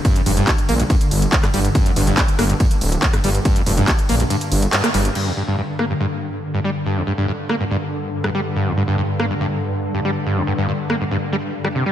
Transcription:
<<
  \new Staff \with { instrumentName = "Synth drone" } { \clef bass \time 4/4 \key g \minor \tempo 4 = 141 <g, d>1~ | <g, d>1~ | <g, d>1 | <g, d>1~ |
<g, d>1~ | <g, d>1~ | <g, d>1 | }
  \new Staff \with { instrumentName = "Acid bass" } { \clef bass \time 4/4 \key g \minor g,16 f,16 g,16 g,16 r8 bes16 g,16 g,16 r4 g,16 g16 r16 | g,16 f,16 g,16 g,16 r8 bes16 g,16 g,16 r4 g,16 g16 r16 | g,16 f,16 g,16 g,16 r8 bes16 g,16 g,16 r8. g,16 bes16 g16 r16 | g,16 f,16 g,16 g,16 g,16 r16 bes16 g,16 g,16 r4 g,16 g16 r16 |
g,16 f,16 g,16 g,16 g,16 r16 bes16 g,16 g,16 r4 g,16 g16 r16 | g,16 f,16 g,16 g,16 g,16 r16 bes16 g,16 g,16 r4 g,16 g16 r16 | g,16 f,16 g,16 g,16 g,16 r16 bes16 g,16 g,16 r16 g16 r8 g16 c16 g16 | }
  \new Staff \with { instrumentName = "Detuned saw bass" } { \clef bass \time 4/4 \key g \minor r8 f,,8 r8 bes,,8 r8 g,,8 r8 g,,8 | r8 g,,8 r8 g,,8 r8 d,,8 r8 g,,8 | r8 f,,8 r8 bes,,8 r8 g,,8 r8 g,,8 | r1 |
r1 | r1 | r1 | }
  \new DrumStaff \with { instrumentName = "Drums" } \drummode { \time 4/4 <hh bd cymr>16 <hh cymr>16 <hho cymr>16 <hh cymr>16 <hc hh bd cymr>16 <hh cymr>16 <hho cymr>16 <hh cymr>16 <hh bd cymr>16 <hh cymr>16 <hho cymr>16 <hh cymr>16 <hc hh bd cymr>16 <hc hh cymr ss>16 <hho cymr>16 <hh cymr>16 | <hh bd cymr>16 <hh cymr>16 <hho cymr>16 <hh cymr>16 <hc hh bd cymr>16 <hh cymr>16 <hho cymr ss>16 <hh cymr>16 <hh bd cymr>16 <hh cymr>16 <hho cymr>16 <hh cymr>16 <hc hh bd cymr>16 <hh cymr ss>16 <hho cymr>16 <hh cymr>16 | <hh bd cymr>16 <hh cymr>16 <hho cymr>16 <hh cymr>16 <hc hh bd cymr>16 <hh cymr>16 <hho cymr>16 <hh cymr>16 <hh cymr>16 <hh cymr>16 <hho cymr>16 <hh cymr>16 <hc hh cymr>16 <hc hh cymr ss>16 <hho cymr>16 <hh cymr>16 | cymc4 r8 ss8 r4 r4 |
r4 r8 ss8 r4 r16 ss8. | r4 r8 ss8 r4 r4 | r4 r8 ss8 r4 r16 ss8. | }
>>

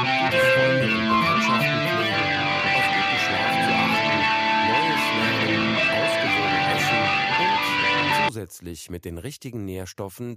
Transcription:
<<
  \new Staff \with { instrumentName = "Flute" } { \time 4/4 \key a \minor \tempo 4 = 115 g''8 c''4 r8 \tuplet 3/2 { c'''8 d'''8 c'''8 } e''4 | g''4 g''4 fis''8 g''4 a''8~ | a''2~ a''8 r8 e''4 | g''4 g''4 a''8 b''4 a''8 | }
  \new Staff \with { instrumentName = "Overdriven electric guitar" } { \time 4/4 \key a \minor c8 a,16 b,16 c8 a,8. e16 a,8 d8 f16 g16 | <g, d g b d' g'>4 <g b d' g'>8 <g b d' g'>8 <a, e c' e' a'>4 <a, e c' e' a'>8 <d a e' a'>8 | <d a e' a'>4 <d a e' a'>8 <a e' a'>8 <a, e c' e' a'>4 <a, e c' e' a'>8 <c' e' a'>8 | <g, d g b d' g'>4 <g b d' g'>8 <g b d' g'>8 <g b d' g'>4 <g, d g b d' g'>8 <g b d' g'>8 | }
>>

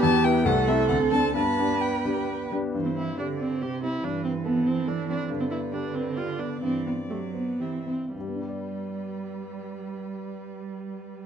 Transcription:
<<
  \new Staff \with { instrumentName = "Violin" } { \time 3/4 \key g \major \tempo 4 = 130 a''8 g''8 fis''8 e''8 fis''8 a''8 | a''4 g''4. r8 | c''4 d''4 c''4 | b'4 a'2 |
b'2 d''4~ | d''2 e''8 r8 | b'2.~ | b'2. | }
  \new Staff \with { instrumentName = "Grand piano" } { \time 3/4 \key g \major e,8 <b e' b'>8 c,8 <c' e' a'>8 d,8 <c' d' a'>8 | g,8 <b d' g'>4 <b d' g'>4 <b d' g'>8 | g,8 c'8 g'8 c''8 g'8 c'8 | g,8 c'8 a'8 c''8 a'8 c'8 |
g,8 b8 g'8 b'8 g'8 b8 | g,8 c'8 g'8 c''8 g'8 c'8 | <g, g b d' g' d''>2.~ | <g, g b d' g' d''>2. | }
  \new Staff \with { instrumentName = "Viola" } { \time 3/4 \key g \major b4 a4 c'4 | b2~ b8 r8 | r16 c'16 e'8 d'8 c'8 g'8 e'8 | d'8 c'8 b8 c'8 d'8 d'8 |
r16 c'16 e'8 d'8 c'8 f'8 d'8 | c'8 b8 a8 b8 c'8 c'8 | g2.~ | g2. | }
  \new Staff \with { instrumentName = "Cello" } { \clef bass \time 3/4 \key g \major g'4 a'2 | b'2~ b'8 r8 | e4 d4 c4 | e2. |
d2. | e4 fis4 e8 r8 | g2.~ | g2. | }
>>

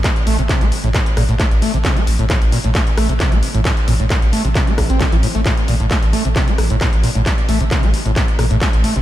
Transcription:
<<
  \new Staff \with { instrumentName = "Acid bass" } { \clef bass \time 4/4 \key a \phrygian \tempo 4 = 133 a16 r16 a16 c16 c16 a16 r16 a,16 a,16 r16 bes,16 a,16 a16 r16 a16 c16 | c16 a16 r16 a,16 a,16 r16 bes,16 a,16 a16 r16 a16 c16 c16 a16 r16 a,16 | a,16 r16 bes,16 a,16 a16 r16 a16 c16 c16 a16 r16 c'16 a,16 e16 a,16 a16 | a,16 r16 bes,16 a,16 a16 r16 a16 c16 c16 a16 r16 a,16 a,16 r16 bes,16 a,16 |
a16 r16 a16 c16 c16 a16 r16 a,16 a,16 r16 bes,16 a,16 a16 r16 a16 c16 | }
  \new Staff \with { instrumentName = "Sub bass" } { \clef bass \time 4/4 \key a \phrygian r8 a,,16 a,,16 r16 a,,16 r16 a,,16 r8 a,,16 a,,16 r16 a,,16 r16 a,,16 | r8 a,,16 a,,16 r16 a,,16 r16 a,,16 r8 a,,16 a,,16 r16 a,,16 r16 a,,16 | r8 a,,16 a,,16 r16 a,,16 r16 a,,16 r8 a,,16 a,,16 r16 a,,16 r16 a,,16 | r8 a,,16 a,,16 r16 a,,16 r16 a,,16 r8 a,,16 a,,16 r16 a,,16 r16 a,,16 |
r8 a,,16 a,,16 r16 a,,16 r16 a,,16 r8 a,,16 a,,16 r16 a,,16 r16 a,,16 | }
  \new DrumStaff \with { instrumentName = "Drums" } \drummode { \time 4/4 <hc hh bd>16 hh16 hho16 hh16 <hc hh bd>16 hh16 hho16 hh16 <hc hh bd>16 hh16 <hho ss>16 hh16 <hc hh bd>16 hh16 hho16 hh16 | <hc hh bd>16 hh16 hho16 hh16 <hc hh bd>16 hh16 hho16 hh16 <hc hh bd>16 hh16 <hho ss>16 hh16 <hc hh bd>16 hh16 hho16 hh16 | <hc hh bd>16 hh16 hho16 hh16 <hc hh bd>16 hh16 hho16 hh16 <hc hh bd>16 hh16 <hho bd ss>16 hh16 <hc hh bd>16 hh16 hho16 hh16 | <hc hh bd>16 hh16 hho16 hh16 <hc hh bd>16 hh16 hho16 hh16 <hc hh bd>16 hh16 <hho ss>16 hh16 <hc hh bd>16 hh16 hho16 hh16 |
<hc hh bd>16 hh16 hho16 hh16 <hc hh bd>16 hh16 hho16 hh16 <hc hh bd>16 hh16 <hho ss>16 hh16 <hc hh bd>16 hh16 hho16 hh16 | }
>>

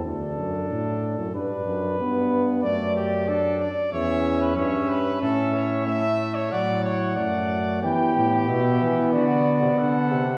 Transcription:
<<
  \new Staff \with { instrumentName = "Cornet" } { \time 4/4 \key d \mixolydian \tempo 4 = 92 a'2 b'2 | d''4. r8 e''4 e''4 | e''2 fis''2 | \key e \minor g''4 e''4 d''4 fis''4 | }
  \new Staff \with { instrumentName = "Trumpet" } { \time 4/4 \key d \mixolydian r1 | d''8 g'8 a'8 d''8 cis''8. b'16 cis''8 b'8 | a'8 cis''8 e''8. cis''16 d''8 cis''8 d''4 | \key e \minor g'2 fis'4 a'4 | }
  \new Staff \with { instrumentName = "Trombone" } { \time 4/4 \key d \mixolydian d'2 d'4 b4 | a4 d'8 r8 cis'2 | cis'4 a4 fis4 a4 | \key e \minor b1 | }
  \new Staff \with { instrumentName = "Bass trombone" } { \clef bass \time 4/4 \key d \mixolydian d,8 fis,8 a,8. fis,16 g,8 fis,8 g,4 | fis,4. r8 e,4 g,4 | a,2 a,4 fis,4 | \key e \minor e8 a,8 b,8 e8 d8. c16 d8 c8 | }
>>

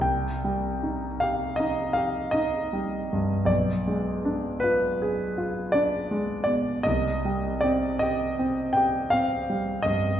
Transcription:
\new Staff \with { instrumentName = "Grand piano" } { \time 9/8 \key c \minor \tempo 4. = 53 << { g''4. f''8 ees''8 f''8 ees''4. | d''4. b'4. d''4 d''8 | ees''4 d''8 ees''4 g''8 f''4 ees''8 | } \\ { c,8 g8 ees'8 g'8 ees'8 g'8 ees'8 g8 g,8 | b,,8 gis8 d'8 f'8 gis'8 f'8 d'8 gis8 b,8 | c,8 g8 c'8 g'8 c'8 g'8 c'8 g8 g,8 | } >> }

